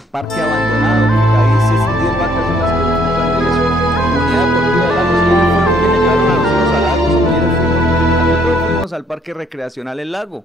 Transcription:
0.20 2.67 A2 soft
0.20 2.65 C4 soft
0.20 2.55 E4 soft
0.26 2.66 A4 soft
0.26 1.06 C5 soft
0.26 1.05 A5 soft
0.30 1.84 A1 soft
0.30 1.83 A2 soft
0.30 0.68 C4 soft
0.30 1.06 E4 soft
0.30 1.11 A4 soft
0.30 triangle soft
0.70 1.10 D4 soft
1.09 1.48 E4 soft
1.09 1.86 E4 soft
1.09 1.49 A4 soft
1.09 1.89 C5 soft
1.09 2.62 A5 soft
1.49 1.87 E4 soft
1.49 1.87 G4 soft
1.87 2.65 F1 soft
1.87 2.65 F2 soft
1.87 2.65 C4 soft
1.87 2.63 E4 soft
1.87 2.23 A4 soft
1.87 2.62 D5 medium
2.24 2.63 A4 soft
2.47 4.85 E3 soft
2.51 4.87 B3 soft
2.56 4.89 E4 soft
2.60 4.91 G#4 soft
2.60 3.38 E5 medium
2.64 4.87 E1 soft
2.64 4.86 E2 soft
2.64 4.15 B3 soft
2.64 3.01 G#4 soft
2.64 3.39 B4 soft
2.64 4.90 G#5 soft
3.03 3.40 G#4 soft
3.40 5.63 E4 soft
3.40 3.98 G#4 medium
3.40 4.14 B4 soft
3.97 4.17 C5 medium
4.15 4.52 G#4 soft
4.15 4.91 G#4 medium
4.15 4.91 B4 medium
4.53 4.90 G#4 soft
4.72 7.19 F3 soft
4.76 6.40 A3 soft
4.81 6.43 A4 soft
4.90 5.65 F1 soft
4.90 5.65 F2 soft
4.90 5.66 F4 medium
4.90 5.66 A4 soft
4.90 5.68 D5 medium
4.90 5.28 A5 medium
5.28 5.65 G5 medium
5.65 6.44 E1 soft
5.65 6.44 E2 soft
5.65 6.05 F4 soft
5.65 6.43 A4 soft
5.65 6.45 A4 medium
5.65 6.46 C5 medium
5.65 6.45 A5 soft
6.05 6.44 G4 medium
6.27 7.20 D3 soft
6.31 7.22 D4 soft
6.35 7.24 F4 soft
6.40 7.26 A#4 soft
6.44 7.24 D2 soft
6.44 7.25 F4 soft
6.44 6.84 G4 medium
6.44 6.97 A#4 medium
6.44 7.24 D5 soft
6.44 7.25 A#5 soft
6.85 7.25 F4 soft
7.06 8.67 E3 soft
7.11 8.71 B3 soft
7.16 8.76 E4 soft
7.20 8.84 A4 soft
7.25 8.84 E1 soft
7.25 8.84 E2 soft
7.25 8.84 E4 soft
7.25 8.83 E4 soft
7.25 8.84 B4 medium
7.25 8.84 B4 soft
7.25 8.83 A5 soft
8.68 8.84 E3 soft
8.72 8.84 B3 soft
8.77 8.84 E4 soft

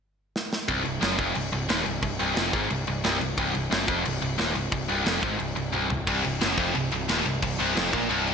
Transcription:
0.36 snare medium
0.53 snare medium
0.68 0.84 C1 medium
0.68 0.84 C2 loud
0.68 kick loud
0.68 crash medium
0.85 1.01 C1 medium
0.85 0.99 C2 medium
0.85 crash medium
1.01 1.18 F#1 medium
1.01 1.18 F#2 medium
1.01 snare loud
1.01 crash medium
1.18 1.35 F1 medium
1.18 1.35 F2 medium
1.18 kick loud
1.18 crash medium
1.35 1.52 C1 medium
1.35 1.49 C2 medium
1.35 crash medium
1.53 1.69 C1 medium
1.53 1.66 C2 medium
1.53 crash medium
1.69 1.86 D#1 medium
1.69 1.85 D#2 loud
1.69 snare loud
1.69 crash medium
1.85 2.02 C1 medium
1.85 1.99 C2 medium
1.85 crash medium
2.03 2.19 C1 medium
2.03 2.17 C2 medium
2.03 kick medium
2.03 crash medium
2.20 2.36 C1 medium
2.20 2.36 C2 loud
2.20 crash medium
2.36 2.53 F1 medium
2.36 2.52 F2 medium
2.36 snare loud
2.36 crash medium
2.53 2.69 G#1 medium
2.53 2.70 G#2 loud
2.53 kick loud
2.53 crash medium
2.70 2.86 C1 medium
2.70 2.84 C2 medium
2.70 crash medium
2.87 3.03 C1 medium
2.87 3.01 C2 medium
2.87 crash medium
3.04 3.20 C1 medium
3.04 3.19 C2 loud
3.04 snare loud
3.04 crash medium
3.20 3.37 C1 medium
3.20 3.34 C2 medium
3.20 crash medium
3.38 3.53 C1 loud
3.38 3.53 C2 loud
3.38 kick loud
3.38 crash medium
3.54 3.71 C1 medium
3.54 3.68 C2 medium
3.54 crash medium
3.71 3.87 F#1 medium
3.71 3.87 F#2 loud
3.71 snare loud
3.71 crash medium
3.87 4.04 F1 loud
3.87 4.04 F2 loud
3.87 kick loud
3.87 crash medium
4.05 4.21 C1 medium
4.05 4.19 C2 medium
4.05 crash medium
4.22 4.38 C1 medium
4.22 4.35 C2 medium
4.22 crash medium
4.38 4.55 D#1 medium
4.38 4.54 D#2 loud
4.38 snare loud
4.38 crash medium
4.55 4.71 C1 medium
4.55 4.69 C2 medium
4.55 crash medium
4.72 4.88 C1 medium
4.72 4.86 C2 medium
4.72 kick loud
4.72 crash medium
4.88 5.05 C1 medium
4.88 5.05 C2 loud
4.88 crash medium
5.05 5.22 F1 medium
5.05 5.21 F2 loud
5.05 snare loud
5.05 crash medium
5.22 5.39 G#1 medium
5.22 5.38 G#2 loud
5.22 kick loud
5.22 crash medium
5.38 5.56 C1 medium
5.38 5.53 C2 medium
5.38 crash medium
5.56 5.73 C1 medium
5.56 5.70 C2 medium
5.56 crash medium
5.72 5.90 C1 medium
5.72 5.88 C2 loud
5.72 high tom medium
5.89 6.06 C1 medium
5.89 6.04 C2 medium
5.89 floor tom medium
6.07 6.23 C1 medium
6.07 6.23 C2 loud
6.07 kick loud
6.07 crash medium
6.24 6.41 C1 medium
6.24 6.38 C2 medium
6.24 crash medium
6.41 6.57 F#1 medium
6.41 6.58 F#2 loud
6.41 snare loud
6.41 crash medium
6.58 6.74 F1 medium
6.58 6.74 F2 loud
6.58 kick loud
6.58 crash medium
6.75 6.91 C1 medium
6.75 6.88 C2 medium
6.75 crash medium
6.91 7.08 C1 medium
6.91 7.06 C2 medium
6.91 crash medium
7.09 7.25 D#1 medium
7.09 7.25 D#2 loud
7.09 snare loud
7.09 crash medium
7.26 7.41 C1 medium
7.26 7.39 C2 medium
7.26 crash medium
7.43 7.59 C1 medium
7.43 7.56 C2 medium
7.43 kick medium
7.43 crash medium
7.59 7.75 C1 medium
7.59 7.75 C2 loud
7.59 crash medium
7.75 7.93 F1 medium
7.75 7.92 F2 loud
7.75 snare loud
7.75 crash medium
7.93 8.09 A#1 loud
7.93 8.09 A#2 loud
7.93 kick loud
7.93 crash medium
8.10 8.34 C1 medium
8.10 8.34 C2 loud
8.10 crash medium
8.28 crash medium

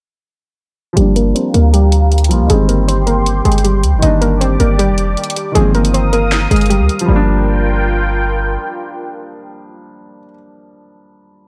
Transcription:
0.93 1.34 G1 loud
0.93 2.26 F3 medium
0.93 2.27 G3 medium
0.93 1.11 G4 medium
0.93 2.48 G4 medium
0.93 2.48 F5 medium
0.93 2.48 A#5 medium
0.93 closed hi-hat medium
0.97 1.12 G3 medium
0.97 2.29 A#3 medium
0.97 2.30 D4 medium
1.16 1.31 A#3 medium
1.16 1.31 A#4 medium
1.16 closed hi-hat medium
1.35 1.50 C4 medium
1.35 1.50 C5 medium
1.35 closed hi-hat medium
1.54 2.32 D2 loud
1.54 1.69 A#3 medium
1.54 1.69 A#4 medium
1.54 closed hi-hat medium
1.73 2.46 G3 medium
1.73 2.46 G4 medium
1.73 closed hi-hat medium
1.92 closed hi-hat medium
2.12 closed hi-hat soft
2.18 closed hi-hat medium
2.24 closed hi-hat medium
2.29 2.42 A#1 loud
2.29 2.49 F3 medium
2.29 2.47 G3 medium
2.29 2.50 A#3 medium
2.29 2.51 F4 medium
2.29 closed hi-hat medium
2.41 2.49 D2 loud
2.46 3.42 G1 loud
2.46 3.97 D#3 medium
2.46 3.99 G3 medium
2.46 4.01 G4 medium
2.46 2.64 G#4 loud
2.46 4.01 G5 medium
2.46 4.01 C6 medium
2.46 closed hi-hat medium
2.51 2.65 G#3 medium
2.51 4.01 C4 medium
2.69 2.84 A#3 medium
2.69 2.83 A#4 medium
2.69 closed hi-hat medium
2.88 3.03 C4 medium
2.88 3.03 C5 medium
2.88 closed hi-hat medium
3.07 3.43 A#3 medium
3.07 3.43 A#4 medium
3.07 closed hi-hat medium
3.26 closed hi-hat medium
3.45 3.85 G1 loud
3.45 3.60 G#3 medium
3.45 3.60 G#4 medium
3.45 closed hi-hat medium
3.52 closed hi-hat medium
3.58 closed hi-hat medium
3.64 4.01 G3 medium
3.64 4.00 G4 medium
3.64 closed hi-hat medium
3.83 3.95 D2 loud
3.83 closed hi-hat medium
3.94 4.02 G1 loud
3.99 4.58 G1 loud
3.99 5.50 D#3 medium
3.99 5.52 G3 medium
3.99 5.54 G4 medium
3.99 5.54 D5 medium
3.99 4.17 D#5 medium
3.99 5.54 D6 medium
3.99 closed hi-hat medium
4.03 5.53 A#3 medium
4.03 5.54 D4 medium
4.03 4.18 D#4 medium
4.21 4.37 A#3 medium
4.21 4.36 A#4 medium
4.21 closed hi-hat medium
4.41 4.56 C4 medium
4.41 4.55 C5 medium
4.41 closed hi-hat medium
4.60 4.91 G1 loud
4.60 4.75 A#3 medium
4.60 4.75 A#4 medium
4.60 closed hi-hat medium
4.79 5.52 G3 medium
4.79 5.51 G4 medium
4.79 closed hi-hat medium
4.89 5.16 F1 loud
4.98 closed hi-hat medium
5.17 closed hi-hat soft
5.24 closed hi-hat medium
5.30 closed hi-hat medium
5.36 closed hi-hat medium
5.52 6.47 G1 loud
5.52 7.03 D#3 medium
5.52 6.99 F3 medium
5.52 5.70 G#4 loud
5.52 7.07 A#4 medium
5.52 7.07 F5 medium
5.52 7.07 D#6 medium
5.52 closed hi-hat medium
5.56 5.70 G#3 medium
5.56 7.06 A#3 medium
5.56 7.07 C4 medium
5.75 5.90 A#3 medium
5.75 5.89 A#4 medium
5.75 closed hi-hat soft
5.85 closed hi-hat medium
5.94 6.09 C4 medium
5.94 6.08 C5 medium
5.94 closed hi-hat medium
6.13 6.49 A#3 medium
6.13 6.49 A#4 medium
6.13 closed hi-hat medium
6.32 snare loud
6.32 clap loud
6.32 closed hi-hat medium
6.51 6.82 G1 loud
6.51 6.66 G#3 medium
6.51 6.66 G#4 medium
6.51 closed hi-hat medium
6.56 closed hi-hat medium
6.61 closed hi-hat soft
6.66 closed hi-hat soft
6.70 7.06 G3 medium
6.70 7.06 G4 medium
6.70 closed hi-hat medium
6.80 6.89 D2 loud
6.89 closed hi-hat medium
6.99 10.19 F3 medium
6.99 closed hi-hat medium
7.06 8.57 G1 loud
7.06 10.24 G3 medium
7.06 8.19 G3 medium
7.06 10.26 F4 medium
7.06 10.26 A#4 medium
7.06 10.26 G5 medium
7.11 10.29 A#3 medium
7.16 10.34 D4 medium

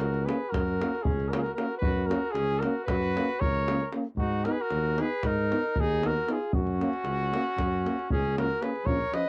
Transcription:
0.00 0.28 C#2 loud
0.00 0.27 F#4 medium
0.00 0.26 A#4 medium
0.00 davul high medium
0.14 davul high soft
0.25 0.37 A#3 medium
0.25 0.37 C#4 medium
0.25 0.51 G#4 medium
0.25 0.52 B4 medium
0.25 davul high medium
0.49 0.82 F#2 loud
0.49 1.04 F#4 medium
0.49 1.04 A#4 medium
0.54 davul high medium
0.54 davul low medium
0.68 davul high soft
0.81 0.91 A#3 medium
0.81 0.91 C#4 medium
0.81 davul high medium
0.95 davul high soft
1.02 1.48 C#2 medium
1.02 1.32 C#4 medium
1.02 1.30 G#4 medium
1.02 davul low loud
1.20 davul high soft
1.28 1.41 F#4 medium
1.28 1.40 A#4 medium
1.32 1.43 A#3 medium
1.32 1.42 C#4 medium
1.32 davul high medium
1.38 1.45 F4 soft
1.38 1.42 G#4 medium
1.38 1.53 A#4 medium
1.43 1.56 F#4 medium
1.43 davul high soft
1.54 1.66 A#3 medium
1.54 1.80 F#4 medium
1.54 1.77 A#4 medium
1.58 1.68 C#4 medium
1.58 davul high medium
1.78 2.08 F#4 medium
1.78 2.07 B4 medium
1.82 2.11 F#2 loud
1.82 davul low loud
2.06 2.19 A#3 medium
2.06 2.35 F#4 medium
2.06 2.32 A#4 medium
2.10 2.20 C#4 medium
2.10 davul high medium
2.31 2.62 C#4 medium
2.31 2.60 G#4 loud
2.35 2.64 C#2 medium
2.35 davul high medium
2.51 davul high soft
2.59 2.86 F#4 medium
2.59 2.84 A#4 medium
2.59 davul high medium
2.63 2.73 A#3 medium
2.63 2.74 C#4 medium
2.85 3.17 F#2 loud
2.85 3.42 F#4 medium
2.85 3.41 B4 loud
2.85 davul high medium
2.85 davul low medium
3.03 davul high soft
3.16 3.27 A#3 medium
3.16 3.26 C#4 medium
3.16 davul high medium
3.29 davul high soft
3.40 3.83 C#2 medium
3.40 3.90 A#4 medium
3.40 3.90 C#5 loud
3.40 davul low medium
3.55 davul high soft
3.68 3.78 A#3 medium
3.68 3.78 C#4 medium
3.68 davul high medium
3.80 davul high soft
3.92 4.04 A#3 medium
3.92 4.03 C#4 medium
3.92 davul high medium
4.16 4.46 G#2 medium
4.16 4.47 D#4 medium
4.16 4.46 F#4 medium
4.16 davul low medium
4.45 4.56 B3 medium
4.45 4.56 D#4 medium
4.45 4.53 F#4 medium
4.45 4.53 A#4 medium
4.45 davul high medium
4.51 4.62 G#4 medium
4.51 4.62 B4 medium
4.61 5.01 F#4 medium
4.61 5.02 A#4 medium
4.70 5.00 D#2 loud
4.70 davul high medium
4.85 davul high soft
4.98 5.08 B3 medium
4.98 5.09 D#4 medium
4.98 5.25 G#4 medium
4.98 5.28 B4 medium
4.98 davul high medium
5.23 5.53 G#2 medium
5.23 5.78 D#4 medium
5.23 5.81 A#4 loud
5.23 davul high medium
5.23 davul low medium
5.38 davul high soft
5.51 5.61 B3 medium
5.51 5.62 D#4 medium
5.51 davul high medium
5.64 davul high soft
5.76 6.18 D#2 loud
5.76 6.07 D#4 medium
5.76 davul low medium
5.80 6.08 G#4 loud
5.90 davul high soft
6.03 6.13 B3 medium
6.03 6.13 D#4 medium
6.03 6.31 F#4 medium
6.03 6.34 A#4 loud
6.03 davul high medium
6.17 davul high soft
6.28 6.37 B3 medium
6.28 6.38 D#4 medium
6.28 6.53 F4 medium
6.28 davul high medium
6.32 6.54 G#4 medium
6.53 6.81 F#2 loud
6.53 8.08 C#4 medium
6.53 8.08 F#4 loud
6.53 davul low medium
6.67 davul high soft
6.80 6.91 A#3 medium
6.80 6.90 C#4 medium
6.80 davul high medium
6.93 davul high soft
7.04 7.34 C#2 medium
7.04 davul high medium
7.19 davul high soft
7.33 7.43 A#3 medium
7.33 7.43 C#4 medium
7.33 davul high medium
7.46 davul high soft
7.57 7.87 F#2 medium
7.57 davul high medium
7.57 davul low medium
7.73 davul high soft
7.85 7.95 A#3 soft
7.85 7.95 C#4 medium
7.85 davul high medium
7.99 davul high soft
8.10 8.52 C#2 medium
8.10 8.35 C#4 medium
8.10 8.36 G#4 loud
8.10 davul low medium
8.25 davul high soft
8.36 8.46 A#3 medium
8.36 8.47 C#4 medium
8.36 8.64 F#4 medium
8.36 8.63 A#4 medium
8.36 davul high medium
8.50 davul high soft
8.61 8.71 A#3 medium
8.61 8.72 C#4 soft
8.61 8.88 G#4 medium
8.61 8.87 B4 medium
8.61 davul high medium
8.76 davul high soft
8.85 9.01 A#1 medium
8.85 8.96 F3 medium
8.85 8.97 C#4 medium
8.85 9.15 A#4 medium
8.85 9.15 C#5 loud
8.85 davul low medium
9.01 davul high soft
9.12 9.23 F3 medium
9.12 9.23 C#4 medium
9.12 9.28 B4 medium
9.12 9.28 D#5 medium
9.12 davul high medium

